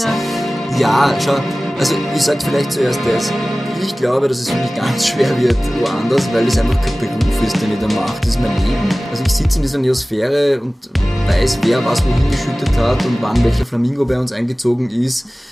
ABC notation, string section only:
X:1
M:4/4
L:1/8
Q:"Swing 16ths" 1/4=88
K:Gm
V:1 name="String section" clef=bass
[D,F,G,B,F]2 [D,F,G,B,F]3 [D,F,G,B,F]2 [_D,F,_A,B,F] | [_D,F,_A,B,F]4 z [D,F,A,B,F] [D,F,A,B,F] [D,F,A,B,F] | [D,F,G,B,F]2 [D,F,G,B,F]3 [D,F,G,B,F]2 [_D,F,_A,B,F] | [_D,F,_A,B,F]4 z4 |
[D,F,G,B,F]2 [D,F,G,B,F]3 [D,F,G,B,F]2 [_D,F,_A,B,F] |]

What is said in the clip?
Ja. Ja, schau, also ich sag vielleicht zuerst das. Ich glaube, dass es für mich ganz schwer wird woanders, weil das einfach kein Beruf ist, den ich da mache. Das ist mein Leben. Also ich sitze in dieser Neosphäre und weiß, wer was wohin geschüttet hat und wann welcher Flamingo bei uns eingezogen ist